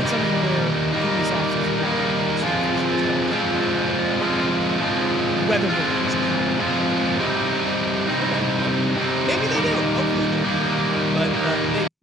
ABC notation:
X:1
M:4/4
L:1/8
Q:1/4=101
K:Fm
V:1 name="Distorted electric guitar"
[E,G,B,E]3 [E,G,B,E]3 [E,G,B,E]2 | [F,A,CF]3 [F,A,CF]3 [F,A,CF]2 | [F,A,CF]3 [F,A,CF]3 [F,A,CF]2 | [C,G,CE]3 [C,G,CE]3 [C,G,CE]2 |
[E,G,B,E]3 [E,G,B,E]3 [E,G,B,E]2 |]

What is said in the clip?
it's something where come this offseason they're going to review stuff as, as far as the uh, weather delays and how they handle them. Yeah. Okay. Well, maybe they do, and hopefully they do. But uh, they